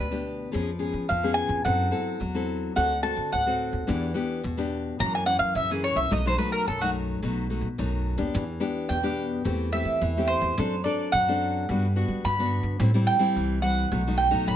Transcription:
Already playing: nylon-string guitar B2, mandolin B4
0.00 upright bass D2
0.11 nylon-string guitar B3 D4 G4
0.52 upright bass F2, nylon-string guitar F3 B3 C#4 G#4
0.79 nylon-string guitar B3 C#4 G#4
0.93 upright bass F3
1.08 upright bass F2, nylon-string guitar F3, mandolin F5
1.23 nylon-string guitar B3 C#4 G#4
1.34 mandolin G#5
1.49 upright bass F2
1.64 upright bass F#2, nylon-string guitar F#3 C4 E4 A4, mandolin F#5
1.91 nylon-string guitar C4 E4 A4
2.20 upright bass E2, nylon-string guitar F#3
2.35 nylon-string guitar C4 E4 A4
2.75 upright bass D2, nylon-string guitar D3 C4 F#4 A4, mandolin F#5
3.02 nylon-string guitar C4 F#4 A4, mandolin A5
3.17 upright bass D3
3.32 upright bass D2, nylon-string guitar A2, mandolin F#5
3.46 nylon-string guitar C4 F#4 A4
3.72 upright bass D#2
3.87 upright bass E2, nylon-string guitar E3 B3 D4 G4
4.14 nylon-string guitar B3 D4 G4
4.43 upright bass E2, nylon-string guitar B2
4.57 nylon-string guitar B3 D4 G4
4.99 nylon-string guitar F#2 E3 A#3 C#4, upright bass F#2, mandolin A#5
5.15 mandolin G#5
5.25 nylon-string guitar E3 A#3 C#4, mandolin F#5
5.39 upright bass F#3, mandolin F5
5.55 upright bass F#2, nylon-string guitar C#3, mandolin E5
5.70 nylon-string guitar E3 A#3 C#4, mandolin G#4
5.84 mandolin C#5
5.95 upright bass C2, mandolin E5
6.10 upright bass B1, nylon-string guitar B2 F#3 A3 D#4, mandolin D#5
6.26 nylon-string guitar F#3 A3 D#4, mandolin C5
6.38 nylon-string guitar F#3 A3 D#4, mandolin B4
6.52 mandolin A#4
6.66 upright bass B1, nylon-string guitar F#2, mandolin A4
6.81 nylon-string guitar F#3 A3 D#4, mandolin F#4
7.22 upright bass B1, nylon-string guitar B2 F#3 A3 D#4
7.50 nylon-string guitar F#3 A3 D#4
7.61 upright bass B2
7.78 upright bass B1, nylon-string guitar F#2 F#3 A3 D#4
8.17 upright bass D#2, nylon-string guitar B3 D4 G4
8.34 upright bass E2, nylon-string guitar E3
8.60 nylon-string guitar B3 D4 G4
8.89 upright bass E2, nylon-string guitar B2, mandolin G5
9.03 nylon-string guitar B3 D4 G4
9.45 upright bass E2, nylon-string guitar E3 A3 C4 G4
9.72 nylon-string guitar A3 C4 G4, mandolin E5
9.85 upright bass E3
10.01 upright bass E2, nylon-string guitar E3
10.17 nylon-string guitar A3 C4 G4
10.27 mandolin C5
10.41 upright bass E2
10.58 upright bass F#2, nylon-string guitar F#3 C4 D4 A4
10.84 nylon-string guitar C4 D4 A4, mandolin D5
11.12 upright bass F#2, nylon-string guitar F#3, mandolin F#5
11.28 nylon-string guitar C4 D4 A4
11.69 upright bass G2, nylon-string guitar G3 B3 D4 F#4
11.96 nylon-string guitar B3 D4 F#4
12.08 upright bass G3
12.24 upright bass G2, nylon-string guitar D3, mandolin B5
12.39 nylon-string guitar B3 D4 F#4
12.63 upright bass G2
12.80 upright bass A2, nylon-string guitar A2 G3 C4 E4
12.94 nylon-string guitar G3 C4 E4
13.07 mandolin G5
13.19 nylon-string guitar G3 C4 E4
13.36 upright bass C2, nylon-string guitar E3
13.62 nylon-string guitar G3 C4 E4, mandolin F#5
13.92 upright bass B1, nylon-string guitar B2 F#3 A3 D#4
14.07 nylon-string guitar F#3 A3 D#4
14.18 mandolin G5
14.31 upright bass B2, nylon-string guitar F#3 A3 D#4
14.46 upright bass B1, nylon-string guitar F#2, mandolin B5

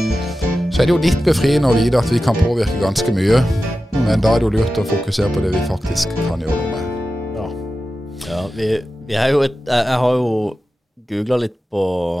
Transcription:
0.00 steel-string acoustic guitar D5
0.09 upright bass D2, steel-string acoustic guitar D3 F3 C4 D4 A4
0.41 upright bass F2, steel-string acoustic guitar D3 F3 C4 D4 A4
0.73 upright bass E2, steel-string acoustic guitar D3 F3 C4 D4 A4
0.93 steel-string acoustic guitar C4 D4 A4
1.05 upright bass D2, steel-string acoustic guitar D3 F3 C4 D4 A4
1.37 upright bass A#1, steel-string acoustic guitar D3 F3 A#3 D4 A4
1.68 steel-string acoustic guitar D3 F3 A#3 D4 A4
2.01 upright bass E2, steel-string acoustic guitar E3 G3 A#3 D4 E4 G4 A#4
2.21 steel-string acoustic guitar A#3 D4 G4
2.33 steel-string acoustic guitar E3 G3 A#3 D4 E4 G4 A#4
2.65 upright bass D2, steel-string acoustic guitar D3 F3 A3 C4 D4 F4 A4
2.97 steel-string acoustic guitar D3 F3 A3 C4 D4 F4 A4
3.29 upright bass A1, steel-string acoustic guitar E3 G3 C#4 E4 A4
3.49 steel-string acoustic guitar C#4 E4 A4
3.61 steel-string acoustic guitar E3 G3 C#4 E4 A4
3.93 upright bass A#1, steel-string acoustic guitar D3 F3 A#3 D4 A4
4.25 steel-string acoustic guitar D3 F3 A#3 D4 A4
4.57 upright bass E2, steel-string acoustic guitar E3 G3 A#3 D4 E4 G4 A#4
4.76 steel-string acoustic guitar A#3 D4 G4
4.89 steel-string acoustic guitar E3 G3 A#3 D4 E4 G4 A#4
5.20 upright bass D2, steel-string acoustic guitar D3 F3 A3 C4 D4 F4 A4
5.53 steel-string acoustic guitar D3 F3 A3 C4 D4 F4 A4
5.84 upright bass A1, steel-string acoustic guitar E3 G3 C#4 E4 A4
6.04 steel-string acoustic guitar C#4 E4 A4
6.16 steel-string acoustic guitar E3 G3 C#4 E4 A4
6.48 upright bass D2, steel-string acoustic guitar D3 F3 A3 C4 D4 F4 A4

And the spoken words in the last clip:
Så er det jo litt befriende å vite at vi kan påvirke ganske mye. Men da er det jo lurt å fokusere på det vi faktisk kan gjøre noe med. Ja. Ja, vi, vi er jo et Jeg, jeg har jo googla litt på